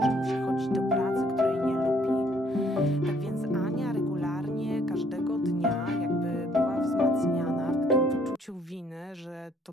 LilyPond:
\new Staff \with { instrumentName = "Felt piano" } { \time 6/8 \key d \minor \tempo 4. = 43 << { g''4 f''8 e''4. | d''4. r4. | f''4 e''8 d''4 c''8 | } \\ { c16 g'16 c'16 g16 g'16 c'16 g'16 c'16 g'16 c'16 g'16 g16 | d16 f'16 a16 f16 d'16 f'16 d'16 a16 d'16 f'16 d'16 f16 | bes,16 d'16 f16 bes16 c'16 d'16 c'16 f16 c'16 d'16 c'16 bes16 | } >> }